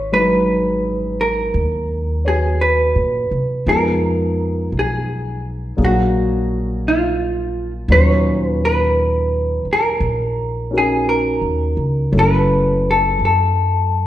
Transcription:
0.00 1.50 G#1 medium
0.00 0.13 C#5 medium
0.12 3.66 F#3 soft
0.12 3.65 G#3 soft
0.12 3.65 D#4 soft
0.12 3.66 G#4 soft
0.12 1.20 B4 medium
1.21 2.30 A#4 medium
1.54 2.92 D#2 medium
2.25 3.67 F#4 soft
2.25 2.62 G#4 medium
2.25 3.66 B4 soft
2.25 3.66 C#5 soft
2.61 3.69 B4 medium
2.96 3.29 A#2 soft
3.31 3.64 C3 medium
3.66 4.69 F2 medium
3.66 5.79 F3 soft
3.66 5.78 G#3 soft
3.66 5.79 B3 soft
3.66 5.79 D#4 soft
3.66 5.77 G#4 soft
3.66 4.70 A#4 medium
4.72 5.74 B1 medium
4.79 5.84 G#4 medium
5.77 7.85 A#1 medium
5.77 7.88 F#3 soft
5.77 7.89 A#3 soft
5.77 7.89 D4 soft
5.77 7.90 G#4 soft
5.77 7.89 F5 soft
5.85 6.88 F#4 medium
6.88 7.71 F4 medium
7.88 9.62 D#2 medium
7.88 12.13 A#2 soft
7.88 12.11 F#3 soft
7.88 10.69 C#4 soft
7.88 10.71 D#4 soft
7.88 12.14 C#5 soft
7.88 8.49 C#5 medium
8.49 8.65 B4 medium
8.65 9.65 B4 medium
9.65 muted upright bass stroke soft
9.73 10.77 A#4 medium
10.00 11.38 A#1 medium
10.71 12.11 C#4 soft
10.71 12.13 D#4 soft
10.71 12.13 F#4 soft
10.71 12.14 A#4 soft
10.78 11.09 G#4 medium
11.09 12.17 A#4 medium
11.41 11.75 D#2 soft
11.77 12.10 C#2 medium
12.12 13.15 F#1 medium
12.12 14.06 F#3 soft
12.12 14.06 A3 soft
12.12 14.06 C#4 soft
12.12 14.06 E4 soft
12.12 14.06 A4 soft
12.19 12.90 B4 medium
12.91 13.23 A4 medium
13.19 14.06 F#2 medium
13.25 14.06 A4 medium

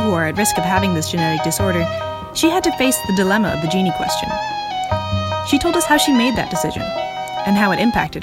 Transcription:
0.00 0.13 D#5 medium
0.36 0.57 G#5 loud
0.36 tabla te medium
0.56 0.75 F#5 medium
0.56 tabla na medium
0.76 0.95 D#5 medium
0.76 tabla na medium
0.76 tabla ge medium
1.17 1.39 G#5 loud
1.17 tabla te medium
1.37 1.58 F#5 medium
1.37 tabla na medium
1.59 2.17 D#5 medium
1.59 tabla na loud
1.59 tabla ge loud
1.80 tabla ge medium
2.01 tabla na medium
2.22 tabla ke medium
2.33 tabla te medium
2.43 tabla na medium
2.62 2.75 F#5 medium
2.62 tabla na medium
2.73 3.35 A#5 medium
2.84 tabla na medium
3.04 tabla ke medium
3.15 tabla te medium
3.27 tabla na medium
3.45 3.68 E5 medium
3.45 tabla ke medium
3.66 4.09 F#5 medium
3.66 tabla tin medium
3.89 tabla na medium
4.07 4.72 G#5 loud
4.07 tabla na medium
4.30 tabla na medium
4.51 tabla te medium
4.71 4.90 F#5 medium
4.71 tabla te medium
4.90 5.53 D#5 loud
4.90 tabla na loud
4.90 tabla ge loud
5.12 tabla ge medium
5.32 tabla na medium
5.52 5.62 F#5 loud
5.52 tabla te medium
5.64 5.75 E5 medium
5.73 5.86 D#5 loud
5.73 tabla na medium
5.85 5.94 E5 medium
5.94 6.07 F#5 loud
5.94 tabla na medium
6.05 6.17 A#5 loud
6.14 6.29 B5 loud
6.14 tabla na medium
6.27 6.38 A#5 medium
6.35 6.48 G#5 loud
6.35 tabla ke medium
6.45 6.56 F#5 medium
6.45 tabla te medium
6.55 tabla na medium
6.76 7.00 E5 medium
6.76 tabla ke medium
6.96 7.40 F#5 medium
6.96 tabla tin medium
7.17 tabla na medium
7.37 7.99 G#5 medium
7.37 tabla na medium
7.57 tabla na medium
7.77 tabla te medium
7.98 8.07 F#5 medium
7.98 tabla te medium

